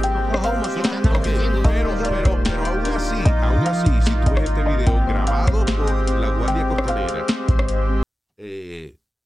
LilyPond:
<<
  \new Staff \with { instrumentName = "Felt piano" } { \time 4/4 \key aes \lydian \tempo 4 = 149 g''4 f''4 r2 | ees''4 d''4 r2 | ees''4 f''4. ees''4 ees''8 | g''4 f''4 r2 |
g''4 f''4 r2 | }
  \new Staff \with { instrumentName = "Synth keys" } { \time 4/4 \key aes \lydian <c' c'' g''>4 c''4 c'8 c''4 c'8 | ees'8 d''4 bes8 g''8 d'''8 d'4 | r4 ees''4 ees'8 ees''4 ees'8 | c'8 c''4 c'8 c''8 g''8 c'4~ |
c'4 c''4 c'8 c''4 c'8 | }
  \new Staff \with { instrumentName = "Synth texture" } { \time 4/4 \key aes \lydian <aes g' c''>1 | <g ees' d'''>1 | <bes f' ees''>1 | <aes g' c''>1~ |
<aes g' c''>1 | }
  \new Staff \with { instrumentName = "Accordion" } { \time 4/4 \key aes \lydian << { g'1~ | g'1 | f'1 | g'1~ |
g'1 | } \\ { <aes c'>1 | <ees f'>1 | ees'1 | <aes c'>1~ |
<aes c'>1 | } >> }
  \new Staff \with { instrumentName = "Accordion" } { \time 4/4 \key aes \lydian r1 | bes1~ | bes1 | r1 |
r1 | }
  \new Staff \with { instrumentName = "808-style bass" } { \clef bass \time 4/4 \key aes \lydian aes,,4. r4 aes,,4. | ees,,8. d,,16. ees,,16. ees,,2~ ees,,8 | bes,,8. f8. bes,,4 aes,,4. | aes,,4. aes,,2~ aes,,8~ |
aes,,4. r4 aes,,4. | }
  \new DrumStaff \with { instrumentName = "Drums" } \drummode { \time 4/4 hh8. ss16 hh8 hh8 <hh sn>8 <hh bd>16 ss16 hh4 | <hh bd>4 hh8 <hh bd ss>8 <hh sn>8 hh8 hh4 | hh4 hh8 <hh bd>8 <hh sn>8 <hh bd>16 ss16 hh4 | <hh bd>4 hh8 <hh bd ss>8 <hh sn>8 hh8 hh4 |
hh8. ss16 hh8 hh8 <hh sn>8 <hh bd>16 ss16 hh4 | }
>>